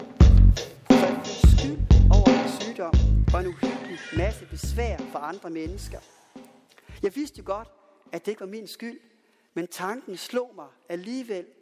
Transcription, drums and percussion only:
0.21 kick, closed hi-hat
0.57 closed hi-hat
0.90 snare, closed hi-hat
1.24 open hi-hat
1.44 kick
1.58 closed hi-hat
1.91 kick, closed hi-hat
2.13 closed hi-hat
2.26 snare, closed hi-hat
2.60 closed hi-hat
2.93 kick, closed hi-hat
3.28 kick, closed hi-hat
3.63 snare, closed hi-hat
3.97 open hi-hat
4.17 kick
4.31 closed hi-hat
4.63 kick, closed hi-hat
4.86 closed hi-hat
4.98 snare, closed hi-hat
5.33 closed hi-hat
5.66 kick, closed hi-hat
6.02 closed hi-hat
6.36 snare, closed hi-hat
6.70 closed hi-hat
6.89 kick
7.03 closed hi-hat
7.36 kick, closed hi-hat
8.06 snare
8.27 snare

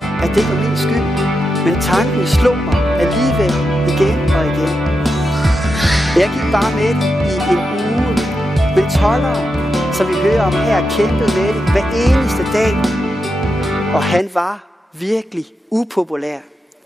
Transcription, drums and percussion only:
0.19 floor tom
0.38 snare, tambourine
0.77 tambourine
0.97 floor tom
1.17 tambourine
1.55 tambourine
1.75 floor tom
1.93 snare, tambourine
2.33 kick, floor tom, tambourine
2.72 kick, floor tom
3.11 tambourine
3.30 floor tom
3.49 snare, tambourine
3.88 tambourine
4.09 floor tom
4.28 kick, tambourine
4.67 tambourine
4.86 floor tom
5.06 snare, tambourine
5.44 kick, floor tom, tambourine
5.64 floor tom
5.84 kick, floor tom
6.23 tambourine
6.42 floor tom
6.62 snare, tambourine
7.01 tambourine
7.20 floor tom
7.40 tambourine
7.78 tambourine
7.98 floor tom
8.17 snare, tambourine
8.56 kick, floor tom, tambourine
8.95 kick, floor tom
9.34 tambourine
9.54 floor tom
9.74 snare, tambourine
10.12 tambourine
10.32 floor tom
10.52 tambourine
10.90 tambourine
11.09 floor tom
11.28 snare, tambourine
11.67 kick, floor tom, tambourine
12.06 kick, floor tom
12.46 tambourine
12.65 floor tom
12.84 snare, tambourine
13.23 tambourine
13.43 floor tom
13.63 tambourine
14.02 tambourine

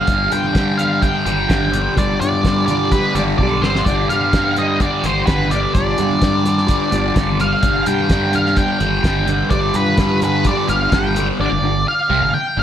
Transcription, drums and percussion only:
0.07 kick, closed hi-hat, low conga
0.32 closed hi-hat, low conga
0.44 high conga
0.55 kick, snare, closed hi-hat
0.79 closed hi-hat, high conga
1.02 kick, closed hi-hat
1.26 closed hi-hat, high conga
1.50 kick, snare, closed hi-hat
1.61 high conga
1.73 closed hi-hat, low conga
1.96 kick, closed hi-hat, low conga
2.21 closed hi-hat
2.32 high conga
2.45 kick, snare, closed hi-hat
2.68 closed hi-hat, high conga, low conga
2.92 kick, closed hi-hat
3.15 closed hi-hat, high conga
3.39 kick, high tom
3.51 high conga
3.62 snare, low conga
3.76 snare
3.86 kick, closed hi-hat, low conga
4.08 closed hi-hat, low conga
4.21 high conga
4.33 kick, snare, closed hi-hat
4.56 closed hi-hat, high conga
4.80 kick, closed hi-hat
5.03 closed hi-hat, high conga
5.27 kick, snare, closed hi-hat
5.39 high conga
5.51 closed hi-hat, low conga
5.75 kick, closed hi-hat, low conga
5.98 closed hi-hat, low conga
6.11 high conga
6.21 kick, snare, closed hi-hat
6.46 closed hi-hat, high conga
6.58 snare
6.68 kick, closed hi-hat
6.92 closed hi-hat, high conga
7.16 kick, snare, closed hi-hat
7.28 high conga
7.40 closed hi-hat, low conga
7.63 kick, closed hi-hat, low conga
7.86 closed hi-hat, low conga
8.00 high conga
8.10 kick, snare, closed hi-hat
8.33 closed hi-hat, high conga, low conga
8.46 snare
8.57 kick, closed hi-hat
8.80 closed hi-hat, high conga
9.04 kick, snare, closed hi-hat
9.16 high conga
9.28 closed hi-hat, low conga
9.50 kick, closed hi-hat, low conga
9.74 closed hi-hat, low conga
9.86 high conga
9.98 kick, snare, closed hi-hat
10.21 closed hi-hat, high conga, low conga
10.45 kick, closed hi-hat
10.68 closed hi-hat, high conga
10.92 kick, snare, closed hi-hat
11.04 high conga
11.15 closed hi-hat, low conga

